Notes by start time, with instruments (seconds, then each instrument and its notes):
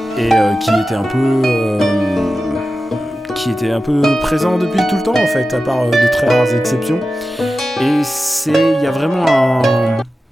Already playing: steel-string acoustic guitar B2 D#3 A3 D#4, resonator guitar played with a steel bar F#5
0.31 steel-string acoustic guitar D#4, resonator guitar played with a steel bar G5
0.68 steel-string acoustic guitar B2 D#4, resonator guitar played with a steel bar F#5
1.04 steel-string acoustic guitar F#4
1.44 resonator guitar played with a steel bar D#5
1.79 steel-string acoustic guitar B2 D#4, resonator guitar played with a steel bar D5
2.16 steel-string acoustic guitar A3
2.55 steel-string acoustic guitar D#4
2.91 steel-string acoustic guitar B2 D#4
3.30 steel-string acoustic guitar F#4
4.02 steel-string acoustic guitar B2 D#4, resonator guitar played with a steel bar D#5
4.40 steel-string acoustic guitar A3
4.78 steel-string acoustic guitar D#4, resonator guitar played with a steel bar F#5
5.14 steel-string acoustic guitar B2 D#4, resonator guitar played with a steel bar D#5
5.53 steel-string acoustic guitar F#4
5.92 resonator guitar played with a steel bar D5
6.26 steel-string acoustic guitar B2 D#4, resonator guitar played with a steel bar B4
6.65 steel-string acoustic guitar A3
7.01 steel-string acoustic guitar D#4
7.39 steel-string acoustic guitar A2 B3
7.58 steel-string acoustic guitar C#4
7.76 steel-string acoustic guitar G4
8.49 steel-string acoustic guitar A2 C#4
8.54 resonator guitar played with a steel bar C#5
8.87 steel-string acoustic guitar G3
9.23 steel-string acoustic guitar C#4, resonator guitar played with a steel bar E5
9.60 steel-string acoustic guitar A2 C#4, resonator guitar played with a steel bar C#5
9.99 steel-string acoustic guitar G4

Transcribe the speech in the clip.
Et qui était un peu. qui était un peu présent depuis tout le temps, en fait, à part de très rares exceptions. Et c'est. Il y a vraiment un.